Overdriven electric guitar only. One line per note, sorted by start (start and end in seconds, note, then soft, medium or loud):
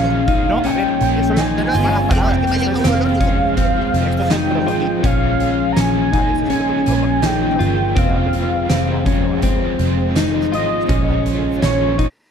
0.00 0.29 A#2 medium
0.00 0.29 F3 medium
0.00 0.29 G#3 medium
0.00 0.29 C#4 medium
0.00 0.27 F4 medium
0.28 0.65 C#4 soft
0.28 0.65 F4 medium
0.32 0.64 G#3 soft
0.64 1.01 F3 medium
0.64 1.02 G#3 medium
0.64 1.02 C#4 medium
0.64 1.00 F4 medium
1.01 1.38 G#3 soft
1.01 1.38 C#4 medium
1.01 1.38 F4 soft
1.37 1.74 A#2 medium
1.37 1.75 F3 medium
1.37 1.75 G#3 medium
1.37 1.75 C#4 medium
1.37 1.73 F4 medium
1.74 2.11 G#3 soft
1.74 2.12 C#4 soft
1.74 2.11 F4 medium
2.11 2.48 F2 medium
2.11 2.48 C3 medium
2.11 2.48 F3 medium
2.11 2.48 G#3 medium
2.11 2.48 C4 medium
2.11 2.46 F4 medium
2.47 2.83 F3 soft
2.47 2.84 G#3 soft
2.47 2.84 C4 medium
2.47 2.84 F4 medium
2.84 3.21 F2 medium
2.84 3.21 C3 medium
2.84 3.21 F3 medium
2.84 3.21 G#3 medium
2.84 3.20 C4 medium
2.84 3.19 F4 medium
3.20 3.54 F3 soft
3.20 3.55 G#3 soft
3.20 3.57 C4 soft
3.20 3.57 F4 medium
3.56 3.93 F3 medium
3.56 3.94 G#3 medium
3.56 3.93 C4 medium
3.56 3.91 F4 medium
3.92 4.29 F3 soft
3.92 4.29 G#3 medium
3.92 4.30 C4 medium
3.92 4.30 F4 medium
4.29 4.67 F2 medium
4.29 4.67 C3 medium
4.29 4.67 F3 medium
4.29 4.67 G#3 medium
4.29 4.66 C4 medium
4.29 4.65 F4 loud
4.66 5.02 F3 soft
4.66 5.02 G#3 soft
4.66 5.03 C4 medium
4.66 5.03 F4 soft
5.02 5.40 A#2 medium
5.02 5.40 F3 medium
5.02 5.40 G#3 medium
5.02 5.40 C#4 medium
5.02 5.37 F4 medium
5.39 5.76 C#4 medium
5.39 5.76 F4 medium
5.43 5.76 G#3 soft
5.76 6.13 A#2 medium
5.76 6.13 F3 medium
5.76 6.14 G#3 medium
5.76 6.13 C#4 medium
5.76 6.12 F4 medium
6.13 6.50 G#3 soft
6.13 6.51 C#4 soft
6.13 6.50 F4 medium
6.49 6.86 F3 medium
6.49 6.87 G#3 medium
6.49 6.87 C#4 medium
6.49 6.85 F4 medium
6.86 7.23 C#4 soft
6.86 7.23 F4 medium
6.90 7.23 G#3 soft
7.23 7.60 A#2 medium
7.23 7.60 F3 medium
7.23 7.60 G#3 medium
7.23 7.59 C#4 medium
7.23 7.57 F4 medium
7.59 7.96 G#3 soft
7.59 7.97 C#4 soft
7.59 7.96 F4 medium
7.96 8.33 F2 medium
7.96 8.33 C3 medium
7.96 8.33 F3 medium
7.96 8.34 G#3 medium
7.96 8.33 C4 medium
7.96 8.31 F4 medium
8.32 8.69 F3 soft
8.32 8.69 G#3 soft
8.32 8.70 C4 medium
8.32 8.69 F4 medium
8.69 9.06 F2 medium
8.69 9.06 C3 medium
8.69 9.07 F3 medium
8.69 9.07 G#3 medium
8.69 9.05 C4 medium
8.69 9.04 F4 medium
9.05 9.42 F3 medium
9.05 9.42 G#3 soft
9.05 9.43 C4 medium
9.05 9.42 F4 medium
9.43 9.79 F3 medium
9.43 9.80 G#3 medium
9.43 9.79 C4 medium
9.43 9.77 F4 medium
9.78 10.16 F3 medium
9.78 10.16 G#3 soft
9.78 10.16 C4 medium
9.78 10.15 F4 medium
10.16 10.53 F2 medium
10.16 10.53 C3 loud
10.16 10.53 F3 medium
10.16 10.53 G#3 medium
10.16 10.53 C4 loud
10.16 10.51 F4 medium
10.53 10.89 F3 soft
10.53 10.89 G#3 soft
10.53 10.90 C4 medium
10.53 10.89 F4 medium
10.89 11.26 A#2 medium
10.89 11.26 F3 medium
10.89 11.27 G#3 medium
10.89 11.26 C#4 medium
10.89 11.24 F4 medium
11.26 11.62 G#3 soft
11.26 11.63 C#4 soft
11.26 11.62 F4 medium
11.62 11.99 A#2 medium
11.62 11.99 F3 medium
11.62 12.00 G#3 medium
11.62 11.99 C#4 medium
11.62 11.97 F4 medium
11.98 12.10 G#3 soft
11.98 12.10 C#4 medium
11.98 12.10 F4 soft